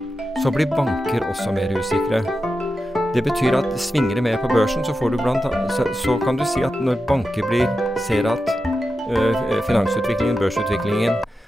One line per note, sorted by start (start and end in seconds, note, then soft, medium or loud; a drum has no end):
0.00 0.12 D4 medium
0.00 0.18 D4 medium
0.00 0.30 F4 medium
0.00 0.57 G4 medium
0.19 0.53 E5 medium
0.36 0.70 C4 medium
0.53 1.05 D5 medium
0.71 2.28 E4 medium
0.87 1.22 C4 medium
0.87 1.21 G4 medium
1.05 1.12 A4 medium
1.05 1.56 A5 medium
1.21 2.27 G4 medium
1.39 1.73 G3 medium
1.39 1.91 D5 medium
1.56 2.08 B4 medium
1.75 2.98 B4 loud
1.91 2.25 D4 medium
1.91 2.42 G4 medium
1.91 2.95 A4 medium
2.25 2.34 G4 medium
2.25 2.59 E5 medium
2.43 2.77 F3 medium
2.43 3.29 F4 medium
2.60 3.12 G4 medium
2.77 3.29 D5 medium
2.95 3.29 F3 medium
2.95 4.27 A4 loud
3.29 4.81 F4 medium
3.45 3.81 G3 medium
3.45 4.33 G4 medium
3.45 3.98 D5 medium
3.64 4.15 B4 medium
3.98 4.32 D4 medium
3.98 4.49 G4 medium
3.98 4.56 B4 medium
4.33 5.74 G4 medium
4.33 4.67 E5 medium
4.50 4.84 C4 medium
4.50 5.69 C5 loud
4.67 5.19 D5 medium
4.84 5.17 A5 medium
5.01 5.36 C4 medium
5.18 5.40 F5 medium
5.18 5.70 A5 medium
5.34 6.38 E5 loud
5.51 5.88 G3 medium
5.51 6.62 D5 medium
5.51 6.05 D5 medium
5.51 calabash thump medium
5.69 5.85 B4 medium
5.69 6.22 B4 medium
5.86 7.09 B4 medium
6.04 6.39 D4 medium
6.04 6.56 G4 medium
6.04 calabash thump medium
6.21 6.28 G4 medium
6.21 calabash click medium
6.30 calabash click soft
6.39 7.92 F4 medium
6.39 6.74 E5 medium
6.39 calabash click soft
6.55 6.91 F3 medium
6.55 calabash thump medium
6.64 calabash click soft
6.74 7.26 G4 medium
6.82 calabash click soft
6.91 7.24 D5 medium
7.08 7.43 F3 medium
7.08 calabash thump medium
7.08 calabash click medium
7.25 8.28 D5 medium
7.25 7.58 D5 medium
7.42 7.67 C5 medium
7.51 calabash click soft
7.59 7.95 G3 medium
7.59 7.96 B4 medium
7.59 8.12 D5 medium
7.59 calabash thump medium
7.78 9.19 G4 medium
7.78 8.30 B4 medium
7.86 calabash click medium
7.96 9.23 B4 medium
8.12 8.47 D4 medium
8.12 8.64 G4 medium
8.12 calabash thump medium
8.29 9.40 D5 medium
8.29 calabash click medium
8.39 calabash click soft
8.47 8.81 E5 medium
8.47 9.34 E5 medium
8.47 calabash click soft
8.64 8.99 C4 medium
8.64 calabash thump medium
8.73 calabash click soft
8.82 9.33 D5 medium
8.90 calabash click soft
8.99 9.32 A5 medium
9.16 9.51 C4 medium
9.16 9.85 C5 medium
9.16 calabash thump medium
9.16 calabash click medium
9.34 10.37 E5 medium
9.34 9.85 A5 medium
9.51 10.04 D5 loud
9.59 calabash click soft
9.68 10.03 G3 medium
9.68 10.20 D5 medium
9.68 calabash thump medium
9.85 10.38 B4 medium
9.85 10.56 C5 medium
9.94 calabash click soft
10.04 10.91 D5 loud
10.20 10.55 D4 medium
10.20 10.72 G4 medium
10.20 calabash thump medium
10.37 calabash click medium
10.46 calabash click soft
10.54 11.24 C5 medium
10.54 10.90 E5 medium
10.54 calabash click soft
10.71 11.07 F3 medium
10.71 calabash thump medium
10.80 calabash click medium
10.90 11.24 G4 medium
10.90 11.24 D5 medium
10.98 calabash click soft
11.07 11.24 D5 medium
11.07 11.24 E5 medium